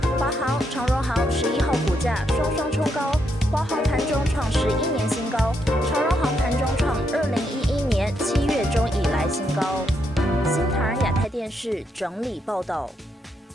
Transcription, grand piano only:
0.02 A#3 C#4 F4 G#4 C5
1.15 A#3 D#4 F4 G4 C#5
1.43 A#3 D#4 F4 G4 C#5
2.28 A#3 D#4 G4 G#4 C5
3.70 A#3 D#4 G4 G#4 D5
3.78 D#5
4.54 C4 D#4 G4 A4 C5
5.67 A#3 D4 F#4 A4 C5
5.95 A#3 D4 F#4 A4 C5
6.24 F#5
6.39 E5
6.52 C5
6.68 A#4
6.80 A3 D4 F4 G4 D5
6.86 A#3
8.19 A#3 D4 F4 G4 D5
8.48 G5
8.64 F5
8.92 D5
9.04 C4 D4 D#4 G#4 D5
9.11 F4
10.16 B3 D4 F4 G4 D5
10.44 B3 D4 F4 G4 B4
10.73 G5
11.01 B5
11.16 G5

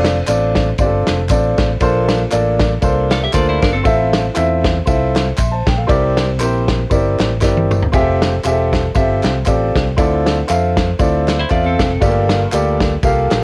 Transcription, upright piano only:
Already playing: C4 D4 F4 A4 D5
0.27 C4 D4 F4 A4 D5
0.79 C4 D4 F4 G4 D5
0.86 A4
1.30 C4 D4 F4 A4 D5
1.80 A#2 A#3 D4 F4 A4 C5
2.30 A#3 D4 F4 A4 D5
2.81 A#3 D4 F4 A4 C5
3.32 A#3 D4 F4 A4 C5
3.83 A2 C4 E4 F4 A4 E5
4.34 C4 E4 F4 A4 E5
4.86 C4 E4 F4 A4 E5
5.38 E5 C6
5.51 C5 A5
5.66 G5
5.77 A4 F5
5.87 C3 C4 E4 G4 A#4 D5
6.39 C4 E4 G4 A#4 C5
6.90 C4 E4 G4 A#4 D5
7.41 C4 E4 G4 A#4 D5
7.92 C4 F4 G4 G#4 E5
8.00 A4
8.44 C4 F4 G4 G#4 E5
8.51 A4
8.94 C4 F4 G4 A4 E5
9.46 C4 F4 G4 A4 D5
9.96 D3 C4 E4 F4 A4 D5
10.47 C4 F4 A4 E5 F5
10.99 C4 E4 F4 A4 D5
11.49 C4 F4 A4 E5 F5
12.00 G2 A3 F4 G4 A4 D5
12.07 A#3
12.52 A#3 F4 G4 A4 D5
13.04 A#3 F4 G4 A4 F5

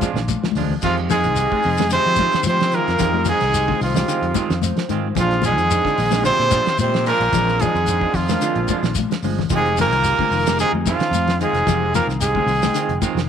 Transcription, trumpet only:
Already playing: F4
0.84 F4
1.11 G#4
1.93 C5
2.49 C5
2.75 A#4
3.29 G#4
3.83 F4
5.20 F4
5.46 G#4
6.26 C5
6.80 C5
7.08 A#4
7.61 G#4
8.15 F4
9.56 G#4
9.81 A#4
10.61 G#4
10.87 F4
11.44 G#4
11.95 A#4
12.22 G#4

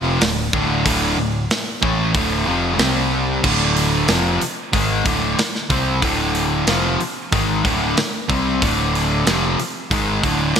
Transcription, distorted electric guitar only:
Already playing: F2 C3 F3
0.22 D2 A2
0.53 D2 A2 D3
0.85 D2 A2 D3
1.18 D2 A2
1.82 A2 E3 A3
2.14 D2 A2 D3
2.46 F2 C3 F3
2.79 C3 G3 C4
3.42 D2 A2 D3
4.08 F2 C3 F3
4.40 muted distorted electric guitar stroke
4.72 G#2 D#3 G#3
5.05 D2 A2 D3
5.38 muted distorted electric guitar stroke
5.69 C3 G3 C4
6.02 D2 A2 D3
6.67 F2 C3 F3
6.99 muted distorted electric guitar stroke
7.32 G#2 D#3 G#3
7.64 D2 A2 D3
7.97 muted distorted electric guitar stroke
8.28 C3 G3 C4
8.62 D2 A2 D3
9.26 F2 C3 F3
9.58 muted distorted electric guitar stroke
9.91 G#2 D#3 G#3
10.23 D2 A2 D3
10.55 muted distorted electric guitar stroke

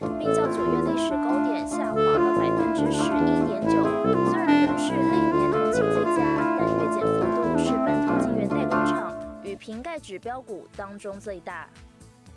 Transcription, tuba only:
0.22 A1
0.65 E2
1.92 D2
2.35 A1
2.77 D2
3.20 E2
3.62 A1
4.04 C2
4.46 F1
4.89 C2
5.10 D2
5.32 D2
5.74 A1
6.16 D2
6.59 A1
7.02 A1
7.44 E2
7.87 D2
8.07 B1
8.29 C2
8.50 D2
8.71 D2

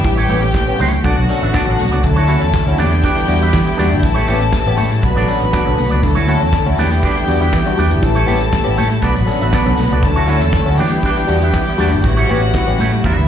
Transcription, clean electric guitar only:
0.04 muted clean electric guitar stroke
0.17 A3 E4 G4 C#5
0.28 A3 E4 G4 C#5
0.42 muted clean electric guitar stroke
0.68 muted clean electric guitar stroke
0.79 A3 E4 G4 C#5
0.93 muted clean electric guitar stroke
1.04 D4 F#4 A4 D5
1.18 muted clean electric guitar stroke
1.29 muted clean electric guitar stroke
1.42 D4 F#4 A4 E5
1.53 D4 F#4 A4 D5
1.67 muted clean electric guitar stroke
1.78 muted clean electric guitar stroke
1.91 D4 F#4 A4 D5
2.16 A3 E4 F#4 C#5
2.27 A3 E4 F#4 C#5
2.41 muted clean electric guitar stroke
2.67 muted clean electric guitar stroke
2.78 D4 G4 B4 D5
2.92 muted clean electric guitar stroke
3.03 D4 G4 B4 D5
3.17 muted clean electric guitar stroke
3.29 muted clean electric guitar stroke
3.42 D4 G4 B4 E5
3.67 muted clean electric guitar stroke
3.77 D4 G4 B4 D5
3.91 muted clean electric guitar stroke
4.03 muted clean electric guitar stroke
4.14 A3 E4 G4 C#5
4.26 A3 E4 G4 C#5
4.40 muted clean electric guitar stroke
4.66 muted clean electric guitar stroke
4.76 A3 E4 G4 C#5
4.90 muted clean electric guitar stroke
5.02 muted clean electric guitar stroke
5.16 D4 F#4 A4 D5
5.40 muted clean electric guitar stroke
5.52 D4 F#4 A4 D5
5.66 muted clean electric guitar stroke
5.78 muted clean electric guitar stroke
5.90 D4 F#4 A4 D5
6.02 muted clean electric guitar stroke
6.15 A3 E4 F#4 C#5
6.27 A3 E4 F#4 C#5
6.40 muted clean electric guitar stroke
6.66 muted clean electric guitar stroke
6.78 D4 G4 B4 D5
6.91 muted clean electric guitar stroke
7.03 D4 G4 B4 D5
7.16 muted clean electric guitar stroke
7.28 muted clean electric guitar stroke
7.41 D4 G4 B4 E5
7.66 muted clean electric guitar stroke
7.77 D4 G4 B4 D5
7.91 muted clean electric guitar stroke
8.03 muted clean electric guitar stroke
8.15 A3 E4 G4 C#5
8.27 A3 E4 G4 C#5
8.41 muted clean electric guitar stroke
8.66 muted clean electric guitar stroke
8.76 A3 E4 G4 C#5
8.90 muted clean electric guitar stroke
9.02 B3 F#4 A4 D5
9.16 muted clean electric guitar stroke
9.27 muted clean electric guitar stroke
9.41 B3 F#4 A4 E5
9.52 B3 F#4 A4 D5
9.67 muted clean electric guitar stroke
9.78 muted clean electric guitar stroke
9.92 B3 F#4 A4 D5
10.16 A3 E4 F#4 C#5
10.28 A3 E4 F#4 C#5
10.41 muted clean electric guitar stroke
10.67 muted clean electric guitar stroke
10.78 D4 G4 B4 D5
10.92 muted clean electric guitar stroke
11.05 D4 G4 B4 D5
11.18 muted clean electric guitar stroke
11.29 muted clean electric guitar stroke
11.43 D4 G4 B4 E5
11.68 muted clean electric guitar stroke
11.78 D4 G4 B4 D5
11.92 muted clean electric guitar stroke
12.04 muted clean electric guitar stroke
12.17 A3 E4 G4 C#5
12.29 A3 E4 G4 C#5
12.42 muted clean electric guitar stroke
12.68 muted clean electric guitar stroke
12.79 A3 E4 G4 C#5
12.92 muted clean electric guitar stroke
13.04 G3 D4 F#4 B4
13.17 muted clean electric guitar stroke

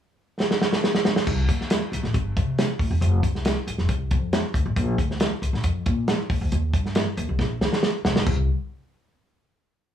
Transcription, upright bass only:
1.27 C2
1.48 D#2
1.92 C2
2.03 A1
2.14 G1
2.37 C3
2.79 A2
2.91 E1
3.01 F1
3.67 A1
3.78 F1
3.89 C2
4.11 F2
4.54 D2
4.66 A1
4.77 A#1
4.98 D2
5.42 C2
5.53 A#1
5.64 F2
5.86 A#2
6.30 D#2
6.41 D2
6.52 D#2
6.73 G2
7.17 D#2
7.29 C2
7.39 A#1
7.61 D#3
8.05 C3
8.16 B1
8.27 C2

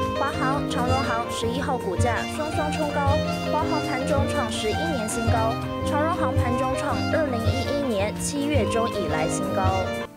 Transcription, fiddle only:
Already playing: C5
0.15 D#5
0.33 F5
0.51 D#5
0.69 D#5
0.86 F5
1.05 D5
1.24 C5
1.41 A#4
1.97 D5
2.16 F5
2.35 F5
2.52 G5
2.74 F5
2.91 D5
3.07 D#5
3.26 F5
3.46 D#5
3.64 F5
4.01 D#5
4.19 D5
4.56 F5
4.74 G5
4.87 G5
4.92 F5
5.11 F5
5.28 D#5
5.50 D#5
5.68 C5
5.85 C5
6.31 D5
6.38 C5
6.74 D#5
6.92 F5
7.12 D#5
7.30 D#5
7.48 F5
7.66 D5
7.85 C5
8.03 A#4
8.57 C5
8.94 D#5
9.10 F5
9.32 D#5
9.48 D#5
9.67 F5
9.85 D5

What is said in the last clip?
华航、长荣航十一号股价双双冲高。华航盘中创十一年新高，长荣航盘中创二零一一年七月中以来新高。